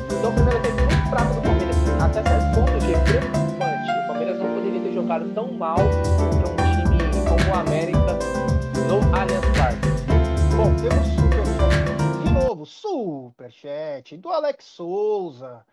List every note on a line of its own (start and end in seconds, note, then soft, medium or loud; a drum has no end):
0.00 1.43 C3 medium
0.00 1.43 A3 medium
0.00 1.43 C4 medium
0.00 1.43 G4 medium
0.00 0.60 C5 medium
0.08 0.96 C4 medium
0.08 0.23 C4 medium
0.08 0.96 E4 medium
0.08 0.24 G4 medium
0.08 0.97 G4 medium
0.08 0.24 B4 medium
0.08 0.92 C5 medium
0.08 open hi-hat soft
0.08 high conga medium
0.08 shaker medium
0.24 high conga medium
0.24 shaker medium
0.37 0.74 A1 loud
0.37 0.75 C4 loud
0.37 0.75 G4 medium
0.37 0.75 B4 loud
0.37 kick loud
0.37 low conga medium
0.37 shaker medium
0.51 cross-stick loud
0.51 shaker medium
0.64 cross-stick loud
0.64 open hi-hat medium
0.64 high conga medium
0.64 shaker medium
0.78 0.90 B1 medium
0.78 0.91 C4 medium
0.78 0.91 G4 medium
0.78 0.91 B4 medium
0.78 cross-stick loud
0.78 shaker soft
0.91 1.15 A1 loud
0.91 1.04 G5 medium
0.91 1.04 B5 medium
0.91 kick loud
0.91 clap loud
0.91 low conga medium
0.91 shaker medium
1.05 1.18 E5 medium
1.05 1.18 G5 medium
1.05 high conga medium
1.05 shaker medium
1.18 1.47 G1 medium
1.18 1.32 C4 medium
1.18 1.32 G4 medium
1.18 1.32 B4 medium
1.18 1.32 D5 medium
1.18 1.31 F#5 medium
1.18 cross-stick medium
1.18 open hi-hat soft
1.18 high conga medium
1.18 low conga medium
1.18 shaker medium
1.32 1.58 C5 medium
1.32 1.58 E5 medium
1.32 shaker medium
1.43 1.69 D2 loud
1.43 3.59 D3 medium
1.43 3.59 F3 medium
1.43 1.77 C4 loud
1.43 3.59 C4 medium
1.43 3.59 D4 medium
1.43 1.77 E4 loud
1.43 1.83 E4 loud
1.43 1.83 F4 medium
1.43 1.78 F4 loud
1.43 1.79 A4 loud
1.43 1.83 C5 loud
1.43 kick loud
1.43 low conga medium
1.43 shaker medium
1.59 high conga medium
1.59 shaker medium
1.72 2.21 D2 loud
1.72 open hi-hat medium
1.72 shaker medium
1.84 2.61 C4 medium
1.84 2.61 D4 medium
1.84 1.99 E4 medium
1.84 1.99 F4 medium
1.84 2.62 F4 medium
1.84 2.62 A4 loud
1.84 1.99 C5 medium
1.84 high conga medium
1.84 shaker medium
1.99 kick medium
1.99 shaker medium
2.13 shaker medium
2.26 2.50 D2 loud
2.26 2.40 E4 medium
2.26 2.40 F4 medium
2.26 2.40 C5 medium
2.26 2.96 F5 loud
2.26 cross-stick medium
2.26 open hi-hat soft
2.26 high conga medium
2.26 shaker medium
2.40 high conga medium
2.40 shaker medium
2.53 2.90 C2 loud
2.53 2.91 D4 loud
2.53 2.91 F4 medium
2.53 2.91 C5 loud
2.53 kick loud
2.53 low conga medium
2.53 shaker medium
2.67 cross-stick medium
2.67 shaker medium
2.79 3.60 C4 medium
2.79 3.61 E4 medium
2.79 3.62 F4 medium
2.79 3.62 B4 medium
2.79 open hi-hat medium
2.79 high conga medium
2.79 shaker medium
2.94 3.06 C2 medium
2.94 3.07 E4 medium
2.94 3.07 F4 medium
2.94 3.07 C5 medium
2.94 3.33 E5 loud
2.94 shaker medium
3.07 kick medium
3.07 clap loud
3.07 low conga medium
3.07 shaker medium
3.21 cross-stick medium
3.21 high conga medium
3.21 shaker medium
3.34 3.48 E4 medium
3.34 3.48 F4 medium
3.34 3.48 C5 medium
3.34 3.62 E5 loud
3.34 open hi-hat soft
3.34 high conga medium
3.34 low conga medium
3.34 shaker medium
3.48 shaker medium
3.61 5.75 F3 medium
3.61 5.75 G3 medium
3.61 5.75 A#3 medium
3.61 5.75 G4 medium
3.61 3.89 G5 loud
3.88 4.16 F5 loud
4.15 5.19 D5 medium
4.41 5.28 D4 medium
4.41 5.29 F4 medium
4.41 5.29 A4 medium
4.41 5.30 A#4 medium
5.76 6.02 E2 loud
5.76 7.92 E3 medium
5.76 7.91 G3 medium
5.76 6.09 D4 loud
5.76 6.15 D4 medium
5.76 7.92 D4 medium
5.76 7.92 E4 medium
5.76 6.10 F#4 loud
5.76 6.15 F#4 medium
5.76 6.15 G4 loud
5.76 6.10 G4 loud
5.76 6.11 B4 loud
5.76 kick loud
5.76 low conga medium
5.76 shaker medium
5.92 high conga medium
5.92 shaker medium
6.04 6.53 E2 loud
6.04 open hi-hat medium
6.04 shaker medium
6.17 6.93 D4 medium
6.17 6.31 D4 medium
6.17 6.94 E4 medium
6.17 6.31 F#4 medium
6.17 6.31 G4 medium
6.17 6.94 G4 medium
6.17 6.95 A4 loud
6.17 high conga medium
6.17 shaker medium
6.32 kick medium
6.32 shaker medium
6.46 shaker medium
6.58 6.83 E2 loud
6.58 6.72 D4 medium
6.58 6.72 F#4 medium
6.58 6.72 G4 medium
6.58 7.29 G5 loud
6.58 cross-stick medium
6.58 open hi-hat soft
6.58 high conga medium
6.58 shaker medium
6.72 high conga medium
6.72 shaker medium
6.85 7.22 B1 loud
6.85 7.23 D4 loud
6.85 7.23 E4 medium
6.85 7.23 G4 loud
6.85 kick loud
6.85 low conga medium
6.85 shaker medium
6.99 cross-stick loud
6.99 shaker medium
7.11 7.93 D4 medium
7.11 7.94 F#4 medium
7.11 7.94 G4 medium
7.11 7.95 D5 medium
7.11 open hi-hat medium
7.11 high conga medium
7.11 shaker medium
7.26 7.38 B1 medium
7.26 7.39 D4 medium
7.26 7.39 F#4 medium
7.26 7.39 G4 medium
7.26 7.65 E5 loud
7.26 shaker medium
7.39 kick medium
7.39 clap loud
7.39 low conga medium
7.39 shaker medium
7.54 cross-stick medium
7.54 high conga medium
7.54 shaker medium
7.66 7.80 D4 medium
7.66 7.80 F#4 medium
7.66 7.81 G4 medium
7.66 7.94 E5 medium
7.66 open hi-hat soft
7.66 high conga medium
7.66 low conga medium
7.66 shaker medium
7.81 shaker medium
7.93 8.71 A1 loud
7.93 10.08 C3 medium
7.93 10.08 A3 medium
7.93 8.31 C4 loud
7.93 10.08 C4 medium
7.93 10.08 G4 medium
7.93 8.31 G4 medium
7.93 8.32 B4 loud
7.93 8.21 D5 loud
7.93 kick loud
7.93 low conga medium
7.93 shaker medium
8.08 high conga medium
8.08 shaker medium
8.20 9.25 C5 medium
8.20 open hi-hat medium
8.20 shaker medium
8.34 8.47 C4 medium
8.34 8.47 G4 medium
8.34 8.48 B4 medium
8.34 high conga medium
8.34 shaker medium
8.48 kick medium
8.48 shaker medium
8.62 shaker medium
8.73 9.61 C4 medium
8.73 8.88 C4 medium
8.73 9.61 E4 medium
8.73 8.88 G4 medium
8.73 9.62 G4 medium
8.73 8.89 B4 medium
8.73 9.62 C5 medium
8.73 open hi-hat soft
8.73 high conga medium
8.73 shaker medium
8.89 high conga medium
8.89 shaker medium
9.02 9.39 A1 loud
9.02 9.39 C4 medium
9.02 9.40 G4 medium
9.02 9.40 B4 loud
9.02 kick loud
9.02 low conga medium
9.02 shaker medium
9.16 cross-stick loud
9.16 shaker medium
9.29 cross-stick loud
9.29 open hi-hat medium
9.29 high conga medium
9.29 shaker medium
9.43 9.55 B1 medium
9.43 9.55 C4 medium
9.43 9.56 G4 medium
9.43 9.56 B4 medium
9.43 cross-stick loud
9.43 shaker medium
9.56 9.80 A1 loud
9.56 kick medium
9.56 clap loud
9.56 low conga medium
9.56 shaker medium
9.70 high conga medium
9.70 shaker medium
9.83 10.07 G1 medium
9.83 9.96 C4 medium
9.83 9.97 G4 medium
9.83 9.97 B4 medium
9.83 cross-stick loud
9.83 open hi-hat soft
9.83 high conga medium
9.83 low conga medium
9.83 shaker medium
9.97 shaker medium
10.08 10.34 D2 loud
10.08 12.24 D3 medium
10.08 12.48 F3 medium
10.08 10.42 C4 loud
10.08 12.24 C4 medium
10.08 10.42 E4 loud
10.08 10.47 E4 loud
10.08 10.48 F4 medium
10.08 10.43 F4 loud
10.08 10.43 A4 loud
10.08 10.48 C5 loud
10.08 12.24 E5 medium
10.08 kick loud
10.08 low conga medium
10.08 shaker medium
10.24 high conga medium
10.24 shaker medium
10.37 10.85 D2 loud
10.37 open hi-hat medium
10.37 shaker medium
10.49 11.26 C4 medium
10.49 11.26 E4 medium
10.49 10.63 E4 medium
10.49 10.64 F4 medium
10.49 11.27 F4 medium
10.49 11.27 A4 loud
10.49 10.64 C5 medium
10.49 high conga medium
10.49 shaker medium
10.64 kick medium
10.64 shaker medium
10.78 shaker medium
10.91 11.15 D2 loud
10.91 11.04 E4 medium
10.91 11.05 F4 medium
10.91 11.05 C5 medium
10.91 11.61 E5 loud
10.91 cross-stick medium
10.91 open hi-hat soft
10.91 high conga medium
10.91 shaker medium
11.05 high conga medium
11.05 shaker medium
11.18 11.55 C2 medium
11.18 11.56 E4 loud
11.18 11.56 F4 medium
11.18 11.56 C5 loud
11.18 kick loud
11.18 low conga medium
11.18 shaker medium
11.32 cross-stick medium
11.32 shaker medium
11.43 12.25 C4 medium
11.43 12.26 E4 medium
11.43 12.26 F4 medium
11.43 12.27 A4 medium
11.43 open hi-hat medium
11.43 high conga medium
11.43 shaker medium
11.59 11.71 C2 medium
11.59 11.72 E4 medium
11.59 11.72 F4 medium
11.59 11.72 C5 medium
11.59 12.00 D5 loud
11.59 shaker soft
11.72 kick medium
11.72 clap loud
11.72 low conga medium
11.72 shaker medium
11.86 cross-stick medium
11.86 high conga medium
11.86 shaker medium
11.99 12.13 E4 medium
11.99 12.13 F4 medium
11.99 12.48 A#4 medium
11.99 12.13 C5 medium
11.99 open hi-hat soft
11.99 high conga medium
11.99 low conga medium
11.99 shaker medium
12.13 shaker medium
12.26 12.48 G1 loud
12.26 12.48 G3 medium
12.26 12.48 A#3 medium
12.26 12.48 F4 medium
12.26 12.48 G4 medium
12.26 12.48 A5 loud
12.26 kick loud
12.26 low conga medium
12.26 shaker medium
12.40 shaker medium